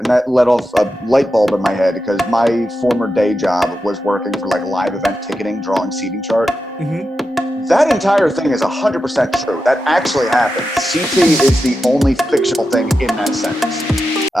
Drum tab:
HH |------------------------------------------------------------------------------------------------|------------------------------------------------------------------------------------------------|------------------------------------------------------------------------------------------------|------------------------------------------------------------------------------------------------|
SD |------------------------------------------------o-----------------------------------------------|------------o-----------------------------------o-----------------------------------------------|------------------------------------------------o-----------------------------------------------|------------o-----------------------------------o-----------------------------------------------|
T1 |------------------------------------------------------------------------------------------------|------------------------------------------------------------------------------------------------|------------------------------------------------------------------------------------------------|------------------------------------------------------------------------------------------------|
T2 |------------------------------------------------------------------------------------------------|------------------------------------------------------------------------------------------------|------------------------------------------------------------------------------------------------|------------------------------------------------------------------------------------------------|
BD |o-----------------------------------o-----------------------------------------------------------|o-----------------------------------------------------------------o-----------------------------|o-----------------------------------o-----------------------------------------------------------|o-----------------------------------o-----------------------------o-----------------------------|

HH |------------------------------------------------------------------------------------------------|------------------------------------------------------------------------------------------------|------------------------------------------------------------------------------------------------|------------------------------------------------------------------------------------------------|
SD |------------------------------------------------o-----------------------------------------------|------------o-----------------------------------o-----------------------------------------------|------------------------------------------------o-----------------------------------------------|------------------o-----------------------------o-----------------------------o-----------o-----|
T1 |------------------------------------------------------------------------------------------------|------------------------------------------------------------------------------------------------|------------------------------------------------------------------------------------------------|------------------------------------------------------------------------o-----------------------|
T2 |------------------------------------------------------------------------------------------------|------------------------------------------------------------------------------------------------|------------------------------------------------------------------------------------------------|---------------------------------------------------------------------------------o--------------|
BD |o-----------------------------------o-----------------------------------------------------------|o-----------------------------------------------------------------o-----------------------------|o-----------------------------------o-----------------------------------------------------------|o-----------------------------------o-----------------------------o-----------o-----------------|

HH |x-----------x-----------x-----------x-----------x-----------x-----------x-----------x-----------|x-----------x-----------x-----------x-----------x-----------x-----------x-----------x---x-------|
SD |------------------------------------------------o-----------------------------------------------|------------o-----------------------------------o-----------------------------------------------|
T1 |------------------------------------------------------------------------------------------------|------------------------------------------------------------------------------------------------|
T2 |------------------------------------------------------------------------------------------------|------------------------------------------------------------------------------------------------|
BD |o-----------------------------------o-----------------------------------------------------------|o-----------------------------------------------------------------o-----------------------------|